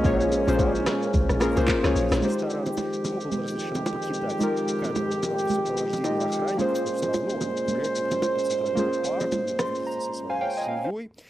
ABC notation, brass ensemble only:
X:1
M:4/4
L:1/8
Q:"Swing 16ths" 1/4=110
K:Fm
V:1 name="Brass ensemble" clef=bass
[A,B,D]8 | [F,,E,A,G]8- | [F,,E,A,G]8 | [B,,A,Dc]8- |
[B,,A,Dc]8 |]